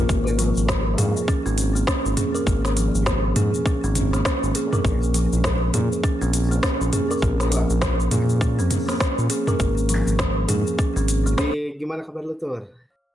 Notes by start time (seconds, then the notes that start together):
0.09 G#1 A#3, kick, shaker
0.27 shaker
0.39 F3, closed hi-hat, shaker
0.57 G#1, shaker
0.69 kick, snare, shaker
0.98 G#2 G#4, closed hi-hat, mid tom, shaker
1.17 shaker
1.28 C#4, kick, shaker
1.46 G#1 C4, shaker
1.58 closed hi-hat, shaker
1.75 A#3, shaker
1.87 C#4, kick, snare, shaker
2.05 G#1, shaker
2.17 G#4, closed hi-hat, mid tom, shaker
2.35 A#4, shaker
2.46 G#1 A#3, kick, shaker
2.65 snare, shaker
2.77 F3, closed hi-hat, shaker
2.94 G#1, shaker
3.06 kick, snare, shaker
3.36 G#2 G#4, closed hi-hat, mid tom, shaker
3.54 shaker
3.66 C#4, kick, shaker
3.83 G#1 C4, shaker
3.95 closed hi-hat, mid tom, shaker
4.13 A#3, snare, shaker
4.25 C#4, kick, snare, shaker
4.43 G#1, shaker
4.55 G#4, closed hi-hat, shaker
4.73 A#4, mid tom, shaker
4.85 A#1 A#3, kick, shaker
5.03 shaker
5.14 F3, closed hi-hat, shaker
5.32 A#1, shaker
5.44 kick, snare, shaker
5.74 A#2 G#4, closed hi-hat, mid tom, shaker
5.92 shaker
6.04 C#4, kick, shaker
6.21 A#1 C4, shaker
6.33 closed hi-hat, shaker
6.51 A#3, shaker
6.63 C#4, kick, snare, shaker
6.81 A#1, shaker
6.93 G#4, closed hi-hat, mid tom, shaker
7.11 A#4, shaker
7.22 A#1 A#3, kick, shaker
7.40 snare, shaker
7.52 F3, closed hi-hat, shaker
7.70 A#1, shaker
7.82 kick, snare, shaker
8.00 shaker
8.11 A#2 G#4, closed hi-hat, mid tom, shaker
8.29 shaker
8.41 C#4, kick, shaker
8.59 F2 C4, shaker
8.71 closed hi-hat, mid tom, shaker
8.88 A#3, snare, shaker
9.00 C#4, kick, snare, shaker
9.18 A#2, shaker
9.30 G#4, closed hi-hat, shaker
9.47 A#4, mid tom, shaker
9.60 G#1 A#3, kick, shaker
9.78 shaker
9.89 F3, closed hi-hat, shaker
10.07 G#1, shaker
10.19 kick, snare, shaker
10.49 G#2 G#4, closed hi-hat, mid tom, shaker
10.67 shaker
10.78 C#4, kick, shaker
10.96 G#1 C4, shaker
11.08 closed hi-hat, shaker
11.26 A#3, shaker
11.38 C#4, kick, snare, shaker